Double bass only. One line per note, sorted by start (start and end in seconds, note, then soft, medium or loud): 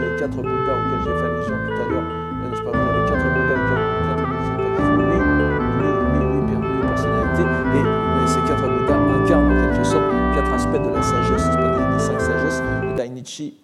0.23 0.56 A1 medium
0.64 1.07 A1 medium
1.06 1.39 E2 medium
1.47 1.81 A1 medium
1.89 2.06 E2 medium
2.31 2.65 A1 medium
2.73 3.16 A1 medium
3.14 3.48 E2 medium
3.56 3.89 A1 medium
3.97 4.14 E2 medium
4.38 4.71 A1 medium
4.79 5.21 A1 medium
5.20 5.53 D2 medium
5.61 5.94 A1 medium
6.01 6.18 D2 medium
6.42 6.75 A1 medium
6.83 7.25 A1 medium
7.24 7.57 E2 medium
7.65 7.98 A1 medium
8.05 8.22 E2 medium
8.46 8.80 A1 medium
8.88 9.31 A1 medium
9.29 9.63 B1 medium
9.71 10.04 A1 medium
10.12 10.29 B1 medium
10.54 10.88 A1 medium
10.96 11.39 A1 medium
11.37 11.71 E2 medium
11.79 12.12 A1 medium
12.20 12.37 E2 medium
12.62 12.95 A1 medium